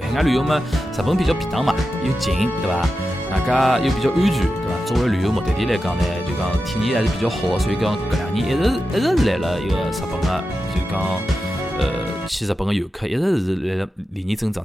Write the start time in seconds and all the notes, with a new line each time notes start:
Already playing: D2 A3 B3 D4 F#4 A4 B4 C#5 D5 A5
0.09 F#4 G#4 A4 D5, closed hi-hat
0.18 A3 B3 D4 F#4 B4, kick, closed hi-hat, muted conga, high conga
0.23 F#4
0.34 B1, muted clean electric guitar stroke, muted conga
0.46 B2 F#4 A4 D5, open hi-hat, high conga
0.59 A3 B3 D4 F#4 B4, muted clean electric guitar stroke, closed hi-hat
0.72 D4 E4 D5, muted clean electric guitar stroke, kick, snare, clap, closed hi-hat, muted conga
0.82 E4 E5
0.86 A2 F#4 F#5, muted clean electric guitar stroke, muted conga
0.97 F#1 A3 B3 D4 F#4 G#4 B4 G#5, open hi-hat, low conga
1.01 F#4
1.07 A4 A5
1.12 G#1 F#4 B5, muted clean electric guitar stroke, closed hi-hat
1.17 B4
1.25 A1 E3 A3 C#4 E4 G#4 A4 C#5 C#6, kick, closed hi-hat, low conga
1.40 muted clean electric guitar stroke
1.51 A4, muted clean electric guitar stroke, open hi-hat, high conga
1.64 A1 A3 C#4 E4 A4 C#5, closed hi-hat
1.77 muted clean electric guitar stroke, kick, snare, clap, closed hi-hat
1.92 muted clean electric guitar stroke, muted conga, high conga
2.03 B1 A3 C#4 E4 A4 C#5, open hi-hat, low conga
2.08 B4
2.18 E4 A4 C#5, closed hi-hat
2.29 A3 C#4 E4, kick, closed hi-hat, muted conga, high conga
2.35 A4
2.45 A1, muted clean electric guitar stroke, muted conga
2.57 A2 E4 A4 C#5, open hi-hat, high conga
2.69 A3 C#4 E4, muted clean electric guitar stroke, closed hi-hat
2.83 muted clean electric guitar stroke, kick, snare, clap, closed hi-hat, muted conga
2.87 E4
2.97 F#2 E4 A4 C#5, muted conga
3.08 F#1 A3 C#4 E4 A4 C#5, open hi-hat, low conga
3.23 G#1 F#4, muted clean electric guitar stroke, closed hi-hat
3.35 A1 A3 C#4 E4 A4 C#5, kick, closed hi-hat, muted conga, low conga
3.50 muted clean electric guitar stroke
3.61 muted clean electric guitar stroke, open hi-hat, high conga
3.76 A1 A3 C#4 E4 A4 C#5, closed hi-hat
3.88 muted clean electric guitar stroke, kick, snare, clap, closed hi-hat, muted conga
3.93 G#4
4.04 muted clean electric guitar stroke, high conga
4.16 B1 A3 C#4 E4 A4 C#5, open hi-hat, low conga
4.30 E4 A4 C#5, closed hi-hat
4.41 A3 C#4 E4 A4, kick, closed hi-hat, high conga
4.56 A1, muted clean electric guitar stroke, muted conga
4.68 A2 E4 A4 C#5, open hi-hat, high conga
4.81 A3 C#4 F#4, muted clean electric guitar stroke, closed hi-hat
4.85 D4 D5
4.94 E4 E5, muted clean electric guitar stroke, kick, snare, clap, closed hi-hat
4.98 E4
5.03 F#4 F#5
5.09 F#2 G#4 G#5, muted clean electric guitar stroke
5.19 E2 A3 C#4 E4 A4 A5, open hi-hat, low conga
5.24 F#4
5.31 B4 B5
5.35 A1, muted clean electric guitar stroke, closed hi-hat
5.39 F#4 C#5 C#6
5.46 B1 D3 F#3 A3 B3 F#4 A4 D5 D6, kick, closed hi-hat, muted conga, low conga
5.51 G#4 D5
5.62 muted clean electric guitar stroke
5.73 muted clean electric guitar stroke, open hi-hat, high conga
5.78 A4
5.86 B1 D3 F#3 A3 B3 F#4, closed hi-hat
5.90 F#4 A4 D5
6.00 muted clean electric guitar stroke, kick, snare, clap, closed hi-hat
6.15 muted clean electric guitar stroke, high conga
6.26 D2 D3 F#3 A3 B3 C#4 F#4 A4 D5, open hi-hat, low conga
6.31 B4
6.41 F#4 A4 D5, closed hi-hat
6.52 D3 F#3 A3 B3 F#4, kick, closed hi-hat, muted conga, high conga
6.57 B4
6.67 B1, muted clean electric guitar stroke, muted conga
6.79 B2 F#4 A4 D5, open hi-hat, high conga
6.93 D3 F#3 A3 B3 F#4, muted clean electric guitar stroke, closed hi-hat
7.06 E4, muted clean electric guitar stroke, kick, snare, clap, closed hi-hat, muted conga
7.20 A2 F#4 A4 D5
7.31 G#1 D3 F#3 A3 B3 F#4 A4 D5, open hi-hat, low conga
7.46 A1 F#4, muted clean electric guitar stroke, closed hi-hat
7.59 B1 D3 F#3 A3 B3 F#4 G#4 A4 D5, kick, closed hi-hat, muted conga, low conga
7.73 muted clean electric guitar stroke, muted conga
7.85 muted clean electric guitar stroke, open hi-hat, high conga
7.99 B1 D3 F#3 A3 B3 F#4 A4 D5, closed hi-hat
8.12 G#4, muted clean electric guitar stroke, kick, snare, clap, closed hi-hat, muted conga
8.26 muted clean electric guitar stroke, high conga
8.38 D2 D3 F#3 A3 B3 F#4 A4 D5, open hi-hat, low conga
8.53 F#4 A4 D5, closed hi-hat
8.63 D3 F#3 A3 B3 F#4, kick, closed hi-hat, high conga
8.78 B1, muted clean electric guitar stroke, muted conga
8.90 B2 F#4 A4 D5, open hi-hat, high conga
9.05 D3 F#3 A3 B3 E4, muted clean electric guitar stroke, closed hi-hat
9.16 B4, muted clean electric guitar stroke, kick, snare, clap, closed hi-hat, muted conga
9.31 A2, muted clean electric guitar stroke, muted conga
9.42 F#1 D3 F#3 A3 B3 F#4, open hi-hat, low conga
9.56 G#1, muted clean electric guitar stroke, closed hi-hat
9.68 A1 E3 A3 C#4 E4 A4 C#5 C#6, kick, closed hi-hat, muted conga, low conga
9.72 A4
9.83 muted clean electric guitar stroke, muted conga
9.95 muted clean electric guitar stroke, open hi-hat, high conga
10.00 G#4
10.09 A1 A3 C#4 E4 A4 C#5, closed hi-hat
10.22 muted clean electric guitar stroke, kick, snare, clap, closed hi-hat
10.26 F#4
10.37 muted clean electric guitar stroke, muted conga, high conga
10.47 B1 A3 C#4 E4 A4 C#5, open hi-hat, low conga
10.52 E4
10.64 E4 A4 C#5, closed hi-hat
10.74 A3 C#4 E4, kick, closed hi-hat, high conga
10.89 A1, muted clean electric guitar stroke, muted conga
11.01 A2 E4, open hi-hat, high conga
11.05 A4 C#5
11.16 A3 C#4 F#4, muted clean electric guitar stroke, closed hi-hat
11.28 E4, kick, snare, clap, closed hi-hat
11.43 F#2 E4 A4 C#5, muted conga
11.53 F#1 A3 C#4 E4 A4, open hi-hat, low conga
11.57 F#4 C#5
11.69 G#1 F#4, muted clean electric guitar stroke, closed hi-hat
11.81 A1 A3 C#4 E4 A4 C#5, kick, closed hi-hat, low conga
11.96 muted clean electric guitar stroke
12.06 muted clean electric guitar stroke, open hi-hat, high conga
12.21 A1 A3 C#4 E4 F#4 A4 C#5, closed hi-hat